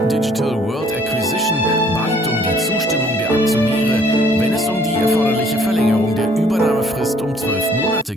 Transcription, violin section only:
0.81 E5
1.23 A5
2.05 F#5
2.46 E5
3.30 D5
3.72 E5
4.54 F5
7.42 E5
7.82 A5

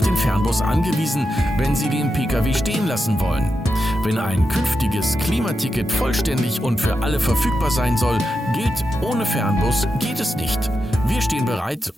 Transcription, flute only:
0.04 B5
0.43 B5
0.49 A5
0.94 G#5
1.85 F#5
2.31 E5
2.76 G#5
3.67 B5
4.38 A5
7.31 B5
7.76 A5
9.13 G#5
10.04 F#5
10.95 A5

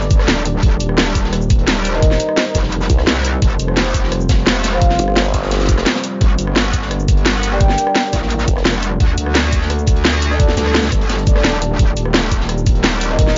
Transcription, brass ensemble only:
1.94 D#4 A#4 D#5
2.46 D#4 A#4 D#5
4.73 F4 C5 F5
7.52 G4 D5 G5
8.04 G4 D5 G5
10.31 D4 A4 D5
11.27 D4 A4 D5
13.10 D#4 A#4 D#5

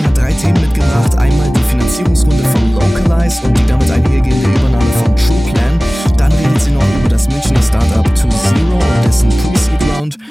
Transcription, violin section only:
0.05 D4 A#4 G5
1.81 D5
4.06 D4 A#4
5.81 D5 G5
8.06 D4 A#4
9.81 D6

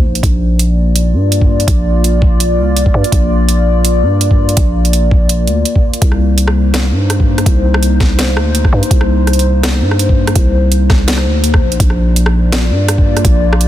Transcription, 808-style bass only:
0.05 A#1
0.23 A#1
1.14 G2
1.68 A#1
2.58 C2
2.94 G2
3.12 A#1
4.03 G2
4.57 A#1
5.47 D2
6.02 C2
6.92 G2
7.46 C2
8.37 D2
8.73 G2
8.91 C2
9.81 G2
10.36 C2
11.26 D2
11.44 D#2
11.62 A#1
11.80 A#1
12.70 G2
13.25 A#1

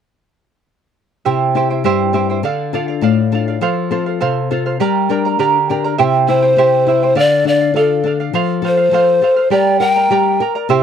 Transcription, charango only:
1.25 E4 G4 C5 E5 G5
1.56 E4 C5 E5 G5
1.70 E4 C5 G5
1.85 E4 G4 C5 E5 G5
2.14 E4 C5 E5 G5
2.30 E4 C5 G5
2.44 A4 D5 F5
2.74 A4 D5 F5
2.88 D5 F5
3.02 A4 D5 F5
3.33 A4 D5 F5
3.48 D5 F5
3.61 A4 C5 F5
3.91 A4 C5 F5
4.06 C5 F5
4.21 A4 C5 F5
4.51 A4 C5 F5
4.66 C5 F5
4.80 G4 A#4 D5 G5 A#5
5.10 A#4 D5 G5 A#5
5.25 A#4 D5 A#5
5.39 G4 A#4 D5 G5 A#5
5.69 A#4 D5 G5 A#5
5.84 A#4 D5 A#5
5.98 E4 G4 C5 E5 G5
6.28 E4 C5 E5 G5
6.42 E4 C5 G5
6.58 E4 G4 C5 E5 G5
6.88 E4 C5 E5 G5
7.03 E4 C5 G5
7.16 A4 D5 F5
7.46 A4 D5 F5
7.61 D5 F5
7.76 A4 D5 F5
8.06 A4 D5 F5
8.20 D5 F5
8.34 A4 C5 F5
8.64 A4 C5 F5
8.77 C5 F5
8.93 A4 C5 F5
9.22 A4 C5 F5
9.36 C5 F5
9.51 G4 A#4 D5 G5 A#5
9.81 A#4 D5 G5 A#5
9.96 A#4 D5 A#5
10.11 G4 A#4 D5 G5 A#5
10.41 A#4 D5 G5 A#5
10.55 A#4 D5 A#5
10.70 E4 G4 C5 E5 G5

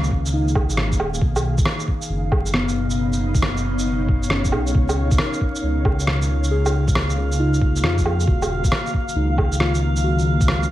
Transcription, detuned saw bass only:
Already playing: C#2
0.70 G#1
0.99 D#1
1.22 B1
2.10 F#1
4.31 F#1
4.53 B1
4.75 C#2
5.63 C#2
7.83 F2
8.05 F2
8.28 D#1
9.15 C#2

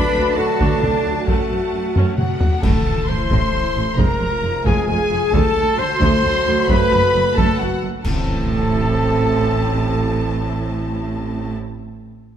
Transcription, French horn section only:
Already playing: B4
0.36 A4
1.26 F#4
2.17 F#4
2.62 A4
3.08 C5
3.98 A#4
4.65 G#4
4.90 G#4
5.34 A4
5.78 C5
6.68 B4
7.35 A4
7.58 F#4
8.04 A4

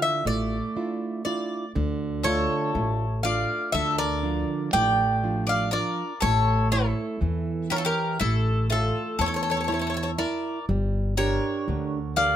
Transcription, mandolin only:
2.23 A4
3.25 D5
3.74 A4
3.98 A#4
4.73 D5
5.47 D5
5.71 A#4
6.20 A4
6.72 E4
7.70 G4
7.76 F4
7.85 G4
8.20 E4
8.70 F4
9.19 A4
9.26 A4
9.34 A4
9.43 A4
9.50 A4
9.57 A4
9.64 A4
9.72 A4
9.79 A4
9.87 A4
9.94 A4
10.03 A4
10.18 A#4
11.17 A#4
12.16 D5

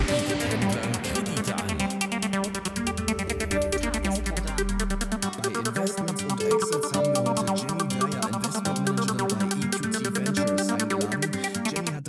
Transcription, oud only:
0.08 D4
1.05 C4
1.26 A#3
1.80 C4
2.76 A#3
2.97 A3
3.51 D4
4.47 C4
4.69 A#3
5.22 F#4
6.19 G4
6.40 A4
6.94 D4
7.90 C4
8.12 A#3
8.65 C4
9.62 A#3
9.83 A3
10.37 D4
11.33 C4
11.55 A#3

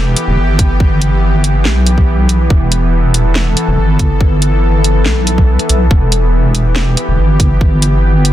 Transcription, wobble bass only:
Already playing: E1
0.28 E1
0.38 G1
1.65 B1
2.50 E1
3.68 E1
3.78 G1
5.06 B1
5.70 B1
5.91 E1
7.08 E1
7.18 G1

